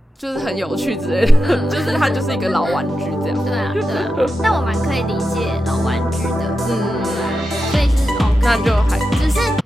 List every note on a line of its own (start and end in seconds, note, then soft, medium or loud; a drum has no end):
0.35 4.01 G2 medium
0.35 4.01 D3 medium
0.35 4.01 B3 medium
0.35 0.55 D4 medium
0.35 0.55 G4 medium
0.35 0.55 B4 medium
0.58 open hi-hat loud
0.70 0.80 D4 medium
0.70 0.80 G4 medium
0.70 0.80 B4 medium
0.82 1.01 D4 medium
0.82 1.01 G4 medium
0.82 1.01 D5 loud
1.05 1.13 D4 medium
1.05 1.13 G4 medium
1.05 1.13 B4 medium
1.05 open hi-hat medium
1.16 1.26 D4 medium
1.16 1.26 G4 medium
1.16 1.26 D5 medium
1.28 1.37 D4 medium
1.28 1.37 G4 medium
1.28 1.37 A4 medium
1.39 1.58 D4 medium
1.39 1.58 G4 medium
1.39 1.58 B4 medium
1.51 open hi-hat medium
1.62 1.72 D4 medium
1.62 1.72 G4 medium
1.62 1.72 B4 loud
1.74 1.86 D4 medium
1.74 1.86 G4 medium
1.74 1.86 D5 medium
1.97 2.06 D4 medium
1.97 2.06 G4 medium
1.97 2.06 D5 medium
1.97 open hi-hat medium
2.08 2.18 D4 medium
2.08 2.18 G4 medium
2.08 2.18 A4 medium
2.20 2.39 D4 medium
2.20 2.39 G4 medium
2.20 2.39 B4 loud
2.43 open hi-hat medium
2.55 2.64 D4 medium
2.55 2.64 G4 medium
2.55 2.64 B4 loud
2.66 2.85 D4 medium
2.66 2.85 G4 medium
2.66 2.85 D5 medium
2.89 2.98 D4 medium
2.89 2.98 G4 medium
2.89 2.98 B4 medium
2.89 open hi-hat loud
3.01 3.11 D4 medium
3.01 3.11 G4 medium
3.01 3.11 D5 medium
3.12 3.22 D4 medium
3.12 3.22 G4 medium
3.12 3.22 A4 medium
3.24 3.43 D4 medium
3.24 3.43 G4 medium
3.24 3.43 B4 medium
3.35 open hi-hat loud
3.47 3.57 D4 medium
3.47 3.57 G4 medium
3.47 3.57 B4 medium
3.58 3.70 D4 medium
3.58 3.70 G4 medium
3.58 3.70 D5 medium
3.81 3.90 D4 medium
3.81 3.90 G4 medium
3.81 3.90 D5 medium
3.81 open hi-hat medium
3.93 4.03 D4 medium
3.93 4.03 G4 medium
3.93 4.03 A4 medium
4.05 7.70 E2 medium
4.05 7.70 B2 medium
4.05 7.70 G3 medium
4.05 4.24 E4 medium
4.05 4.24 G4 medium
4.05 4.24 B4 medium
4.28 open hi-hat loud
4.39 4.49 E4 medium
4.39 4.49 G4 medium
4.39 4.49 B4 loud
4.51 4.70 E4 medium
4.51 4.70 G4 medium
4.51 4.70 D5 loud
4.74 4.83 E4 medium
4.74 4.83 G4 medium
4.74 4.83 B4 medium
4.74 open hi-hat loud
4.85 4.95 E4 medium
4.85 4.95 G4 medium
4.85 4.95 D5 medium
4.97 5.07 E4 medium
4.97 5.07 G4 medium
4.97 5.07 A4 medium
5.08 5.28 E4 medium
5.08 5.28 G4 medium
5.08 5.28 B4 medium
5.20 open hi-hat loud
5.32 5.41 E4 medium
5.32 5.41 G4 medium
5.32 5.41 B4 medium
5.43 5.55 E4 medium
5.43 5.55 G4 medium
5.43 5.55 D5 medium
5.66 5.75 E4 medium
5.66 5.75 G4 medium
5.66 5.75 D5 medium
5.66 open hi-hat medium
5.78 5.87 E4 medium
5.78 5.87 G4 medium
5.78 5.87 A4 medium
5.89 6.08 E4 medium
5.89 6.08 G4 medium
5.89 6.08 B4 medium
6.12 open hi-hat loud
6.24 6.34 E4 medium
6.24 6.34 G4 medium
6.24 6.34 B4 loud
6.35 6.55 E4 medium
6.35 6.55 G4 medium
6.35 6.55 D5 loud
6.58 6.67 E4 medium
6.58 6.67 G4 medium
6.58 6.67 B4 medium
6.58 open hi-hat loud
6.70 6.80 E4 medium
6.70 6.80 G4 medium
6.70 6.80 D5 medium
6.81 6.91 E4 medium
6.81 6.91 G4 medium
6.81 6.91 A4 medium
6.81 reverse cymbal medium
6.93 7.12 E4 medium
6.93 7.12 G4 medium
6.93 7.12 B4 medium
7.05 open hi-hat loud
7.16 7.26 E4 medium
7.16 7.26 G4 medium
7.16 7.26 B4 loud
7.28 7.40 E4 medium
7.28 7.40 G4 medium
7.28 7.40 D5 medium
7.51 7.60 E4 medium
7.51 7.60 G4 medium
7.51 7.60 D5 medium
7.51 open hi-hat loud
7.62 7.72 E4 medium
7.62 7.72 G4 medium
7.62 7.72 A4 medium
7.74 9.61 G2 medium
7.74 9.57 D3 medium
7.74 9.61 B3 medium
7.74 7.93 D4 medium
7.74 7.93 G4 medium
7.74 7.93 B4 medium
7.74 7.93 B5 medium
7.74 kick loud
7.74 snare soft
7.74 closed hi-hat medium
7.74 riser medium
7.74 shaker soft
7.85 closed hi-hat soft
7.97 open hi-hat loud
7.97 shaker medium
8.08 8.18 D4 medium
8.08 8.18 G4 medium
8.08 8.18 B4 loud
8.08 8.18 B5 loud
8.08 closed hi-hat soft
8.08 shaker soft
8.20 8.39 D4 medium
8.20 8.39 G4 medium
8.20 8.39 D5 loud
8.20 8.39 D6 medium
8.20 kick loud
8.20 snare soft
8.20 closed hi-hat soft
8.20 shaker soft
8.31 closed hi-hat soft
8.43 8.52 D4 medium
8.43 8.52 G4 medium
8.43 8.52 B4 medium
8.43 8.52 B5 medium
8.43 open hi-hat loud
8.43 shaker medium
8.54 8.64 D4 medium
8.54 8.64 G4 medium
8.54 8.64 D5 medium
8.54 8.64 D6 medium
8.54 closed hi-hat soft
8.54 shaker soft
8.66 8.76 D4 medium
8.66 8.76 G4 medium
8.66 8.76 A4 medium
8.66 8.76 A5 medium
8.66 kick loud
8.66 snare soft
8.66 closed hi-hat medium
8.66 shaker soft
8.78 8.97 D4 medium
8.78 8.97 G4 medium
8.78 8.97 B4 medium
8.78 8.97 B5 medium
8.78 closed hi-hat soft
8.89 open hi-hat loud
8.89 shaker medium
9.01 9.11 D4 medium
9.01 9.11 G4 medium
9.01 9.11 B4 loud
9.01 9.11 B5 loud
9.01 closed hi-hat medium
9.01 shaker soft
9.12 9.24 D4 medium
9.12 9.24 G4 medium
9.12 9.24 D5 medium
9.12 9.24 D6 medium
9.12 kick loud
9.12 snare soft
9.12 closed hi-hat soft
9.12 shaker soft
9.24 closed hi-hat soft
9.35 9.44 D4 medium
9.35 9.44 G4 medium
9.35 9.44 D5 medium
9.35 9.44 D6 loud
9.35 open hi-hat loud
9.35 shaker medium
9.47 9.57 D4 medium
9.47 9.57 G4 medium
9.47 9.57 A4 medium
9.47 9.57 A5 loud
9.47 closed hi-hat soft
9.47 shaker soft